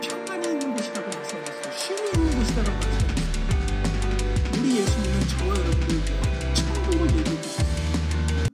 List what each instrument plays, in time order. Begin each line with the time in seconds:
Already playing: felt piano A#4 D5, riser
0.08 hollow-body jazz guitar D3 F3 A#3, felt piano D5, closed hi-hat
0.12 hollow-body jazz guitar D4
0.27 felt piano A#4, closed hi-hat
0.42 hollow-body jazz guitar D3 F3 A#3, felt piano D5, closed hi-hat
0.46 hollow-body jazz guitar D4
0.61 felt piano A#4, closed hi-hat
0.76 hollow-body jazz guitar D3 F3 A#3, felt piano D5, closed hi-hat
0.80 hollow-body jazz guitar D4
0.93 hollow-body jazz guitar D3 F3 A#3, felt piano D5, closed hi-hat
0.97 hollow-body jazz guitar D4
1.10 hollow-body jazz guitar D3 F3 G3 A#3, felt piano D5, closed hi-hat
1.14 hollow-body jazz guitar D4
1.27 hollow-body jazz guitar D3 F3 A#3, felt piano D5, closed hi-hat
1.31 hollow-body jazz guitar D4
1.44 hollow-body jazz guitar D3 F3 A#3, felt piano D5, closed hi-hat
1.48 hollow-body jazz guitar D4
1.61 hollow-body jazz guitar D3 F3 A#3, felt piano D5, closed hi-hat
1.65 hollow-body jazz guitar D4
1.78 hollow-body jazz guitar D3 F3 A#3, felt piano D5, closed hi-hat
1.82 hollow-body jazz guitar D4
1.95 hollow-body jazz guitar D3 F3 A#3, felt piano D5, closed hi-hat
2.00 hollow-body jazz guitar D4
2.06 closed hi-hat
2.13 detuned saw bass G1, hollow-body jazz guitar G3 A3 D4, felt piano B4, kick, closed hi-hat, crash, ride, impact
2.17 hollow-body jazz guitar F#4
2.24 snare
2.32 closed hi-hat, ride
2.41 ride
2.48 snare, closed hi-hat, ride
2.58 snare
2.64 hollow-body jazz guitar G3 A3 D4, closed hi-hat, ride
2.68 hollow-body jazz guitar F#4
2.81 felt piano A4, closed hi-hat, ride
2.92 snare
3.00 kick, closed hi-hat, ride
3.09 snare
3.17 detuned saw bass D1, snare, closed hi-hat, ride
3.34 closed hi-hat, ride
3.49 detuned saw bass G1, hollow-body jazz guitar G3 A3 B3 D4, felt piano G4, kick, closed hi-hat, ride
3.53 hollow-body jazz guitar F#5
3.60 snare
3.68 closed hi-hat, ride
3.84 felt piano F#4, snare, closed hi-hat, ride
3.94 snare
4.00 hollow-body jazz guitar G3 A3 B3 D4, closed hi-hat, ride
4.04 hollow-body jazz guitar F#4
4.11 snare, ride
4.19 felt piano B4, closed hi-hat, ride
4.36 kick, snare, closed hi-hat, ride
4.45 snare
4.53 felt piano A4, snare, closed hi-hat, ride
4.70 felt piano G4, closed hi-hat, open hi-hat
4.85 detuned saw bass C2, hollow-body jazz guitar C4 D4 E4 G4, felt piano C5, kick, closed hi-hat, ride
4.90 hollow-body jazz guitar B5
4.96 snare
5.04 closed hi-hat, ride
5.13 ride
5.21 snare, closed hi-hat, ride
5.30 snare
5.37 hollow-body jazz guitar C4 D4 E4 G4, closed hi-hat, ride
5.41 hollow-body jazz guitar B4
5.55 felt piano B4, closed hi-hat, ride
5.65 snare
5.72 kick, closed hi-hat, ride
5.82 snare
5.90 detuned saw bass G1, snare, closed hi-hat, ride
6.07 closed hi-hat, ride
6.22 detuned saw bass C2, hollow-body jazz guitar C4 D4 E4 G4, felt piano G4, kick, closed hi-hat, ride
6.26 hollow-body jazz guitar B4
6.33 snare
6.41 closed hi-hat, ride
6.58 felt piano E4, snare, closed hi-hat, ride
6.67 snare
6.73 hollow-body jazz guitar C4 D4 E4 G4, closed hi-hat, ride
6.77 hollow-body jazz guitar B5
6.84 snare, ride
6.92 felt piano C5, closed hi-hat, ride
7.09 felt piano G4, kick, snare, closed hi-hat, ride
7.18 snare
7.25 felt piano D5, snare, closed hi-hat, ride
7.43 felt piano E4, closed hi-hat, open hi-hat
7.58 detuned saw bass D#2, hollow-body jazz guitar D#3 F3 A#3, felt piano D5, kick, closed hi-hat, ride
7.62 hollow-body jazz guitar D4
7.69 snare
7.77 closed hi-hat, ride
7.87 ride
7.94 snare, closed hi-hat, ride
8.03 snare
8.09 hollow-body jazz guitar D#3 F3 A#3, closed hi-hat, ride
8.13 hollow-body jazz guitar D4
8.28 felt piano A#4, closed hi-hat, ride
8.36 snare
8.45 ride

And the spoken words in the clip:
평안이 있는 곳이라고 말씀하셨어요. 쉼이 있는 곳이다라고 말씀하셨습니다. 우리 예수님은 저와 여러분들을 위하여 천국을 예비해 두셨어요.